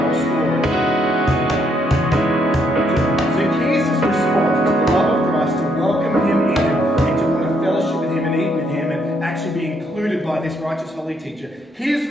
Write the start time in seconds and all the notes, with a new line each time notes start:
Already playing: E3 G#3 B3 C#4 D#4 E4 B4 D#5
0.22 cajon slap
0.64 G#3 B3 C#4 D#4 E4 C#5, cajon bass
0.72 F#4
1.06 cajon slap
1.28 cajon bass
1.50 cajon slap
1.91 cajon bass
2.12 G#3 B3 C#4 D#4 E4, cajon bass
2.34 cajon slap
2.54 cajon bass
2.75 G#3 B3 C#4 D#4 E4, cajon slap
2.97 cajon bass
3.19 cajon slap
3.60 cajon slap
4.02 G#3 B3 C#4 D#4 F#4
4.65 G#3 B3 C#4 D#4 F#4
4.87 cajon slap
6.14 G#3 B3 C#4 D#4 E4
6.56 G#4 E5, cajon slap
6.79 E4 C#5
6.94 G#3 B3 C#4 D#5, cajon bass
6.98 E3 C#4 D#4 B4
7.03 E4